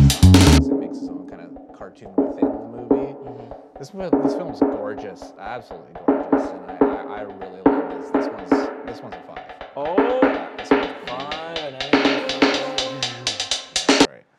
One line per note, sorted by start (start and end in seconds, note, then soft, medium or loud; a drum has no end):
0.10 closed hi-hat medium
0.23 0.42 F#2 medium
0.23 closed hi-hat soft
0.34 snare medium
0.34 closed hi-hat medium
0.41 snare medium
0.41 closed hi-hat medium
0.47 0.56 D#2 loud
0.47 snare medium
0.47 closed hi-hat medium
0.53 snare medium
0.53 closed hi-hat medium
0.58 closed hi-hat medium
0.71 snare medium
0.83 closed hi-hat medium
1.07 closed hi-hat medium
1.32 closed hi-hat medium
1.56 closed hi-hat medium
1.69 closed hi-hat soft
1.81 closed hi-hat medium
2.05 closed hi-hat medium
2.18 snare soft
2.29 closed hi-hat medium
2.42 snare soft
2.53 closed hi-hat medium
2.78 closed hi-hat medium
2.91 snare medium
3.02 closed hi-hat medium
3.27 closed hi-hat medium
3.39 closed hi-hat soft
3.51 closed hi-hat medium
3.75 closed hi-hat medium
4.00 closed hi-hat medium
4.13 snare medium
4.24 snare soft
4.24 closed hi-hat medium
4.49 closed hi-hat medium
4.61 snare medium
4.73 closed hi-hat medium
4.98 closed hi-hat medium
5.22 closed hi-hat medium
5.46 closed hi-hat medium
5.59 closed hi-hat soft
5.71 closed hi-hat medium
5.95 closed hi-hat medium
6.08 snare soft
6.20 closed hi-hat medium
6.32 snare soft
6.44 closed hi-hat medium
6.69 closed hi-hat medium
6.81 snare soft
6.93 closed hi-hat medium
7.17 closed hi-hat medium
7.30 closed hi-hat soft
7.41 closed hi-hat medium
7.66 snare loud
7.66 closed hi-hat medium
7.90 closed hi-hat medium
8.14 snare soft
8.14 closed hi-hat medium
8.39 closed hi-hat medium
8.52 snare medium
8.63 closed hi-hat medium
8.87 closed hi-hat medium
9.12 closed hi-hat medium
9.36 closed hi-hat medium
9.49 closed hi-hat soft
9.61 closed hi-hat medium
9.85 closed hi-hat medium
9.98 snare soft
10.10 closed hi-hat medium
10.22 snare soft
10.34 closed hi-hat medium
10.59 closed hi-hat medium
10.71 snare medium
10.83 closed hi-hat medium
11.07 closed hi-hat medium
11.20 closed hi-hat soft
11.31 closed hi-hat medium
11.56 closed hi-hat medium
11.80 closed hi-hat medium
11.93 snare medium
12.05 snare soft
12.05 closed hi-hat medium
12.29 closed hi-hat medium
12.42 snare medium
12.54 closed hi-hat medium
12.78 closed hi-hat medium
13.02 closed hi-hat medium
13.27 closed hi-hat medium
13.40 closed hi-hat soft
13.51 closed hi-hat medium
13.76 closed hi-hat medium
13.89 snare soft
14.00 snare loud
14.00 closed hi-hat medium